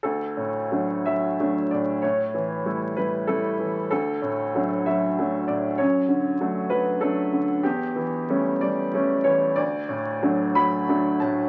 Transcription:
<<
  \new Staff \with { instrumentName = "Grand piano" } { \time 3/4 \key d \major \tempo 4 = 95 a'4. e''4 d''8 | cis''4. b'8 a'4 | a'4. e''4 d''8 | cis''4. b'8 a'4 |
g'4. d''4 cis''8 | d''4. b''4 a''8 | }
  \new Staff \with { instrumentName = "Grand piano" } { \clef bass \time 3/4 \key d \major d,8 a,8 <fis a d'>8 fis8 <fis a d'>8 a,8 | a,8 e8 <g a e'>8 g8 <g a e'>8 e8 | d,8 a,8 <fis a d'>8 fis8 <fis a d'>8 a,8 | fis,8 d8 <fis a d'>8 fis8 <fis a d'>8 d8 |
e,8 e8 <g a cis'>8 g8 <g a cis'>8 e8 | d,8 a,8 <fis a d'>8 fis8 <fis a d'>8 a,8 | }
>>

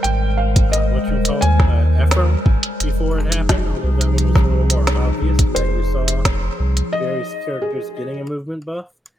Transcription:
<<
  \new Staff \with { instrumentName = "Felt piano" } { \time 4/4 \key f \dorian \tempo 4 = 87 g''8 f''8 ees''4 aes''4. r8 | r1 | c''2 ees''4 aes'8. r16 | }
  \new Staff \with { instrumentName = "Ambient pad" } { \time 4/4 \key f \dorian <g aes bes' c''>1 | <f ees' aes'>1~ | <f ees' aes'>2 r2 | }
  \new Staff \with { instrumentName = "Sub bass" } { \clef bass \time 4/4 \key f \dorian aes,,4. ees,,8 ees,4. aes,,8 | f,,4. c,2 c,8 | f,,4. c,8 r2 | }
  \new DrumStaff \with { instrumentName = "Drums" } \drummode { \time 4/4 hh8. <hh bd>16 hh8. hh16 hh16 <bd sn>8. <hh sn>8 bd16 hh16 | hh8. hh16 <hh bd sn>8. hh16 hh16 <bd sn>8 hh16 <hh sn>8. <hh bd>16 | hh8. hh16 <hh bd sn>8. hh16 r4 r4 | }
>>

